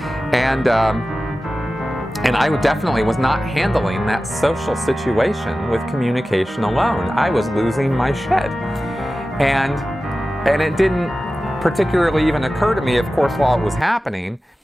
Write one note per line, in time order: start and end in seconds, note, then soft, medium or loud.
0.02 0.24 G1 medium
0.02 0.24 G2 medium
0.02 0.17 D#4 medium
0.02 0.63 A#4 medium
0.02 0.63 D#5 medium
0.20 0.35 D4 medium
0.37 0.59 A#1 medium
0.37 0.59 A#2 medium
0.37 0.59 G4 medium
0.72 0.95 A1 medium
0.72 0.95 A2 medium
0.72 0.95 F4 medium
0.72 1.34 G4 medium
0.72 1.34 D5 medium
1.08 1.30 G1 medium
1.08 1.30 G2 medium
1.08 1.30 D#4 medium
1.44 1.66 A1 medium
1.44 1.66 A2 medium
1.44 1.66 D4 medium
1.44 2.05 A4 medium
1.44 2.05 C5 medium
1.79 2.01 C2 medium
1.79 2.01 C3 medium
1.79 2.01 C4 medium
2.15 2.37 G#1 medium
2.15 2.37 G#2 medium
2.15 2.76 G#3 medium
2.15 2.30 G#4 medium
2.15 2.37 D#5 medium
2.33 2.48 A#4 medium
2.51 2.73 G1 medium
2.51 2.73 G2 medium
2.51 2.73 D#5 medium
2.51 2.73 F5 medium
2.86 3.09 A1 medium
2.86 3.09 A2 medium
2.86 3.48 F#3 medium
2.86 3.08 D5 medium
2.86 3.48 F#5 medium
3.21 3.44 A1 medium
3.21 3.44 A2 medium
3.21 3.44 C5 medium
3.58 3.80 A#1 medium
3.58 3.80 A#2 medium
3.58 4.20 F3 medium
3.58 3.80 A#4 medium
3.58 4.20 D5 medium
3.94 4.16 C2 medium
3.94 4.16 C3 medium
3.94 4.16 G#4 medium
4.29 5.85 D#2 medium
4.29 5.85 D#3 medium
4.29 4.52 G3 medium
4.29 5.85 G4 medium
4.29 5.85 D#5 medium
4.66 4.88 G#3 medium
5.02 5.25 A#3 medium
5.38 5.54 G#3 medium
5.56 5.72 G3 soft
5.74 5.90 A#3 medium
5.93 6.08 G#3 medium
6.11 6.26 G3 medium
6.29 6.44 F3 medium
6.46 6.69 G3 medium
6.46 7.70 D#4 medium
6.46 7.08 A#4 medium
6.65 6.80 A#1 medium
6.65 6.80 A#2 medium
6.83 7.05 D#2 medium
6.83 7.05 D#3 medium
6.83 6.98 G#3 medium
7.01 7.16 A#3 medium
7.19 7.41 D2 medium
7.19 7.41 D3 medium
7.19 7.41 G#3 medium
7.19 7.80 C5 medium
7.55 7.77 C2 medium
7.55 7.77 C3 medium
7.55 7.70 G3 medium
7.73 7.88 F3 medium
7.90 8.12 A#1 medium
7.90 8.12 A#2 medium
7.90 8.12 G3 medium
7.90 9.12 A#4 medium
7.90 8.51 D5 medium
8.25 8.47 G#1 medium
8.25 8.47 G#2 medium
8.25 8.41 G#3 medium
8.44 8.58 A#3 medium
8.61 8.83 A#1 medium
8.61 8.83 A#2 medium
8.61 8.76 G#3 medium
8.61 9.22 F5 medium
8.79 8.94 D4 medium
8.97 9.19 C2 medium
8.97 9.19 C3 medium
8.97 9.12 C4 medium
9.15 9.30 A#3 medium
9.32 9.54 A#1 medium
9.32 9.54 A#2 medium
9.32 9.54 G#3 medium
9.32 9.93 F4 medium
9.32 9.40 F5 medium
9.41 9.48 G5 medium
9.48 9.56 F5 medium
9.56 9.64 G5 medium
9.64 9.89 G#1 medium
9.64 9.89 G#2 medium
9.64 9.83 D4 medium
9.64 9.72 F5 soft
9.72 9.80 G5 medium
9.80 10.00 F5 medium
9.85 10.00 C4 medium
10.03 10.63 G1 medium
10.03 10.63 G2 medium
10.03 10.25 A#3 medium
10.03 10.63 G4 medium
10.03 10.63 D#5 medium
10.38 10.53 G#3 medium
10.55 10.70 G3 medium
10.73 10.95 A#1 medium
10.73 10.94 A#2 medium
10.73 11.94 F4 medium
10.73 10.88 D5 medium
10.90 11.05 F5 medium
11.07 11.23 C2 medium
11.07 11.23 C3 medium
11.07 11.29 A#5 medium
11.25 11.40 D2 medium
11.25 11.40 D3 medium
11.42 11.65 C2 medium
11.42 11.65 C3 medium
11.42 11.65 A5 medium
11.78 11.94 A#1 medium
11.78 11.94 A#2 medium
11.78 12.00 G5 medium
11.96 12.12 G1 medium
11.96 12.12 G2 medium
12.14 12.36 A1 medium
12.14 12.36 A2 medium
12.14 12.75 A4 medium
12.14 12.36 F5 medium
12.49 12.65 A#1 medium
12.49 12.65 A#2 medium
12.49 12.72 D#5 medium
12.67 12.83 C2 medium
12.67 12.83 C3 medium
12.85 13.00 A1 medium
12.85 13.00 A2 medium
12.85 13.07 F4 medium
12.85 13.07 F5 medium
13.03 13.18 D2 medium
13.03 13.18 D3 medium
13.20 13.36 C2 medium
13.20 13.36 C3 medium
13.20 13.42 D#4 medium
13.20 13.43 G5 medium
13.38 13.54 A#1 medium
13.38 13.54 A#2 medium
13.56 13.79 A1 medium
13.56 13.78 A2 medium
13.56 13.81 F4 medium
13.56 13.79 F5 medium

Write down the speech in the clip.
and um, and I definitely was not handling that social situation with communication alone. I was losing my shit, and and it didn't particularly even occur to me, of course, while it was happening,